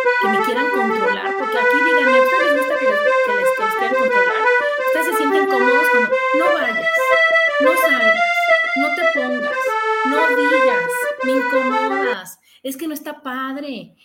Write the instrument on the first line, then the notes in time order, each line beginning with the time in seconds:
accordion
0.05 B4
0.23 G4
0.38 A4
0.54 B4
0.73 G4
0.89 A4
1.05 B4
1.23 G4
1.39 A4
1.55 B4
2.06 C5
2.25 C5
2.39 D5
2.55 C5
2.69 D5
2.74 C5
2.90 D5
3.06 C5
3.26 B4
3.42 C5
3.59 A4
3.77 G4
3.92 C5
4.09 B4
4.28 A4
4.44 B4
4.60 D5
4.79 C5
4.94 B4
5.10 A4
5.29 G4
5.46 G4
5.60 B4
6.11 C5
6.45 D5
6.61 E5
6.80 E5
6.98 C5
7.12 E5
7.31 E5
7.48 D5
7.64 C5
7.83 E5
7.99 E5
8.15 F5
8.49 E5
8.65 F5
9.01 E5
9.16 D5
9.29 D5
9.40 D5
9.51 C5
9.67 A4
10.17 B4
10.36 B4
10.52 C5
10.68 B4
10.87 B4
11.03 D5
11.19 C5
11.37 B4
11.53 C5
11.70 A4
11.89 G4
12.04 B4